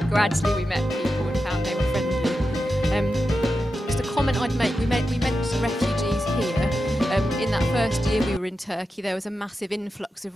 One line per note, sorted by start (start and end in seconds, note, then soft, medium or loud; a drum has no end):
0.00 0.13 A#1 medium
0.00 0.43 D#3 medium
0.00 0.44 A#3 medium
0.00 0.43 C4 medium
0.00 0.43 G#4 medium
0.00 high tom medium
0.14 0.27 D#4 medium
0.14 0.27 G#4 medium
0.14 0.27 C5 medium
0.14 0.28 F5 medium
0.14 mid tom medium
0.14 high conga medium
0.30 0.42 G1 medium
0.30 muted clean electric guitar stroke medium
0.30 floor tom medium
0.43 0.68 G#1 loud
0.43 0.62 G#2 medium
0.43 0.62 D#3 medium
0.43 5.19 D#3 medium
0.43 5.18 G#3 medium
0.43 8.37 C4 medium
0.43 0.59 D#4 medium
0.43 0.60 G4 medium
0.43 0.60 C5 medium
0.43 0.58 D#5 loud
0.43 0.60 D#5 medium
0.43 5.18 G5 medium
0.43 kick loud
0.43 closed hi-hat loud
0.74 0.87 G#1 loud
0.74 0.92 G3 medium
0.74 0.90 A#3 medium
0.74 0.89 C4 medium
0.74 1.31 C5 loud
0.74 muted clean electric guitar stroke soft
0.74 closed hi-hat medium
0.74 muted conga soft
0.90 0.97 A#3 soft
0.90 0.96 C4 soft
0.90 1.02 D#4 soft
0.90 1.01 G4 medium
0.90 1.01 C5 medium
0.90 1.01 D#5 medium
0.90 snare soft
0.90 closed hi-hat medium
1.04 1.28 G1 medium
1.04 1.20 D#4 medium
1.04 1.20 G4 medium
1.04 1.20 C5 medium
1.04 1.21 D#5 loud
1.04 snare loud
1.04 high conga medium
1.20 1.35 G3 medium
1.20 1.36 A#3 medium
1.20 1.36 C4 medium
1.34 2.50 C5 loud
1.34 muted clean electric guitar stroke soft
1.34 kick medium
1.34 closed hi-hat medium
1.34 muted conga medium
1.50 1.62 G#1 medium
1.50 1.64 G#2 medium
1.50 1.64 D#3 medium
1.50 1.62 D#4 medium
1.50 1.61 G4 medium
1.50 1.61 C5 medium
1.50 1.61 F5 medium
1.50 closed hi-hat medium
1.64 1.82 G#2 medium
1.64 1.82 D#3 medium
1.64 muted clean electric guitar stroke soft
1.64 muted fingered electric bass stroke soft
1.64 closed hi-hat medium
1.64 muted conga soft
1.79 1.91 C2 medium
1.79 1.92 D#4 medium
1.79 1.92 G4 medium
1.79 1.93 C5 medium
1.79 1.93 D#5 medium
1.79 kick medium
1.79 snare soft
1.79 closed hi-hat soft
1.94 2.11 G3 medium
1.94 2.09 A#3 medium
1.94 2.08 C4 medium
1.94 muted clean electric guitar stroke soft
1.94 closed hi-hat medium
1.94 low conga medium
2.09 2.21 C2 medium
2.09 2.16 A#3 soft
2.09 2.16 C4 soft
2.09 muted clean electric guitar stroke medium
2.09 closed hi-hat soft
2.23 2.41 G#2 medium
2.23 2.41 D#3 medium
2.23 muted clean electric guitar stroke soft
2.23 snare loud
2.23 high conga medium
2.40 2.51 G#2 medium
2.40 2.55 G3 medium
2.40 2.53 A#3 medium
2.40 2.53 C4 medium
2.40 kick medium
2.40 snare soft
2.53 2.61 A#3 soft
2.53 2.61 C4 soft
2.53 2.66 D#4 medium
2.53 2.66 G4 medium
2.53 2.66 C5 medium
2.53 3.26 C5 loud
2.53 2.67 D#5 medium
2.53 closed hi-hat medium
2.53 high conga medium
2.69 2.81 G1 medium
2.69 muted clean electric guitar stroke soft
2.69 closed hi-hat medium
2.83 3.07 G#1 loud
2.83 3.01 G#2 medium
2.83 3.01 D#3 medium
2.83 2.99 D#4 medium
2.83 2.99 G4 medium
2.83 2.99 C5 medium
2.83 2.99 D#5 medium
2.83 kick loud
2.83 closed hi-hat loud
3.01 3.06 A#3 soft
3.01 3.06 C4 soft
3.13 3.26 G#1 medium
3.13 3.30 G3 medium
3.13 3.31 A#3 medium
3.13 3.31 C4 medium
3.13 muted clean electric guitar stroke soft
3.13 closed hi-hat medium
3.13 muted conga soft
3.29 3.41 D#4 medium
3.29 3.41 G4 medium
3.29 3.77 A#4 loud
3.29 3.40 C5 medium
3.29 3.40 D#5 medium
3.29 kick loud
3.29 snare soft
3.29 closed hi-hat medium
3.42 3.67 A#1 loud
3.42 3.60 G#2 soft
3.42 3.60 D#3 medium
3.42 3.58 D#4 medium
3.42 3.59 G4 medium
3.42 3.59 C5 loud
3.42 3.59 D#5 medium
3.42 snare loud
3.42 high conga medium
3.59 closed hi-hat soft
3.73 3.90 G3 medium
3.73 3.87 A#3 medium
3.73 3.88 C4 medium
3.73 4.94 G#4 medium
3.73 muted clean electric guitar stroke soft
3.73 closed hi-hat medium
3.73 muted conga medium
3.88 4.00 G#1 medium
3.88 3.94 A#3 soft
3.88 3.95 C4 soft
3.88 4.00 D#4 soft
3.88 4.00 G4 medium
3.88 3.99 C5 medium
3.88 3.99 F5 medium
3.88 closed hi-hat medium
3.88 low conga medium
4.01 4.10 A#3 soft
4.01 4.10 C4 soft
4.01 muted clean electric guitar stroke soft
4.01 muted fingered electric bass stroke soft
4.01 closed hi-hat medium
4.01 muted conga medium
4.17 4.30 G#1 loud
4.17 4.34 G#2 medium
4.17 4.34 D#3 medium
4.17 4.30 D#4 medium
4.17 4.31 G4 medium
4.17 4.31 C5 medium
4.17 4.32 D#5 loud
4.17 kick medium
4.17 snare soft
4.31 4.50 G3 medium
4.31 4.50 A#3 medium
4.31 4.50 C4 medium
4.31 muted clean electric guitar stroke soft
4.31 closed hi-hat medium
4.31 low conga medium
4.48 4.59 A#1 medium
4.48 muted clean electric guitar stroke soft
4.48 closed hi-hat medium
4.62 4.79 A#3 medium
4.62 4.80 C4 medium
4.62 muted clean electric guitar stroke soft
4.62 snare loud
4.62 high conga medium
4.78 4.89 G#1 medium
4.78 4.94 G#2 medium
4.78 4.94 D#3 medium
4.78 kick medium
4.78 snare soft
4.92 5.04 G#1 loud
4.92 5.09 A#3 medium
4.92 5.10 C4 medium
4.92 5.04 D#4 medium
4.92 5.05 G4 medium
4.92 5.05 C5 medium
4.92 5.05 D#5 medium
4.92 closed hi-hat medium
4.92 high conga medium
5.07 5.19 A1 medium
5.07 muted clean electric guitar stroke medium
5.07 closed hi-hat medium
5.21 5.45 A#1 loud
5.21 5.40 A#2 medium
5.21 8.37 D3 medium
5.21 5.40 F3 medium
5.21 8.37 A#3 medium
5.21 5.42 C4 medium
5.21 5.42 F4 loud
5.21 8.37 G#4 medium
5.21 5.42 G#4 medium
5.21 5.83 A#4 loud
5.21 5.43 D5 loud
5.21 kick loud
5.21 closed hi-hat loud
5.51 5.64 A#1 loud
5.51 5.69 G#3 medium
5.51 5.67 C4 medium
5.51 5.67 D4 loud
5.51 muted clean electric guitar stroke soft
5.51 closed hi-hat medium
5.67 5.79 C4 medium
5.67 5.74 C4 soft
5.67 5.74 D4 soft
5.67 5.79 F4 medium
5.67 5.79 G#4 medium
5.67 5.78 D5 medium
5.67 snare soft
5.67 closed hi-hat medium
5.81 6.05 G#1 medium
5.81 6.01 C4 medium
5.81 6.02 F4 medium
5.81 6.02 G#4 medium
5.81 6.43 D5 loud
5.81 6.02 D5 medium
5.81 snare loud
5.81 high conga medium
5.97 6.13 G#3 medium
5.97 6.13 C4 medium
5.97 6.13 D4 medium
5.97 closed hi-hat soft
6.11 muted clean electric guitar stroke soft
6.11 kick medium
6.11 closed hi-hat medium
6.11 muted conga medium
6.26 6.38 A#1 medium
6.26 6.41 A#2 medium
6.26 6.41 F3 medium
6.26 6.38 C4 medium
6.26 6.39 F4 medium
6.26 6.38 G#4 medium
6.26 6.38 E5 medium
6.26 closed hi-hat medium
6.41 6.59 A#2 medium
6.41 6.59 F3 medium
6.41 6.99 C5 loud
6.41 muted fingered electric bass stroke medium
6.41 muted clean electric guitar stroke soft
6.41 closed hi-hat medium
6.41 muted conga medium
6.56 6.68 D2 loud
6.56 6.69 C4 medium
6.56 6.69 F4 medium
6.56 6.70 G#4 medium
6.56 6.70 D5 medium
6.56 kick medium
6.56 closed hi-hat soft
6.70 6.88 G#3 medium
6.70 6.87 C4 medium
6.70 6.86 D4 medium
6.70 muted clean electric guitar stroke soft
6.70 closed hi-hat medium
6.70 low conga medium
6.86 6.98 D2 loud
6.86 6.93 C4 soft
6.86 6.93 D4 soft
6.86 muted clean electric guitar stroke medium
6.86 closed hi-hat medium
7.00 7.19 A#2 medium
7.00 7.19 F3 medium
7.00 7.31 D5 loud
7.00 muted clean electric guitar stroke soft
7.00 snare loud
7.00 high conga medium
7.17 7.28 A#2 loud
7.17 7.32 G#3 medium
7.17 7.30 C4 medium
7.17 7.30 D4 medium
7.17 kick medium
7.17 snare soft
7.17 closed hi-hat soft
7.29 7.43 C4 medium
7.29 7.38 C4 soft
7.29 7.38 D4 soft
7.29 7.43 F4 medium
7.29 7.44 G#4 medium
7.29 8.37 C5 loud
7.29 7.44 D5 medium
7.29 closed hi-hat medium
7.29 high conga medium
7.46 7.58 A1 medium
7.46 muted clean electric guitar stroke soft
7.46 closed hi-hat medium
7.59 7.84 A#1 loud
7.59 7.78 A#2 medium
7.59 7.78 F3 medium
7.59 7.80 C4 medium
7.59 7.81 F4 loud
7.59 7.81 G#4 loud
7.59 7.81 D5 medium
7.59 kick loud
7.59 closed hi-hat loud
7.77 7.83 C4 soft
7.77 7.83 D4 soft
7.90 8.03 A#1 medium
7.90 8.07 G#3 medium
7.90 8.08 C4 medium
7.90 8.07 D4 medium
7.90 muted clean electric guitar stroke soft
7.90 closed hi-hat medium
8.05 8.18 C4 medium
8.05 8.17 F4 medium
8.05 8.17 G#4 medium
8.05 8.17 D5 medium
8.05 kick loud
8.05 snare soft
8.05 closed hi-hat medium
8.20 8.37 C2 loud
8.20 8.37 A#2 medium
8.20 8.37 F3 medium
8.20 8.37 C4 medium
8.20 8.37 F4 medium
8.20 8.37 G#4 loud
8.20 8.37 D5 loud
8.20 snare loud
8.20 high conga medium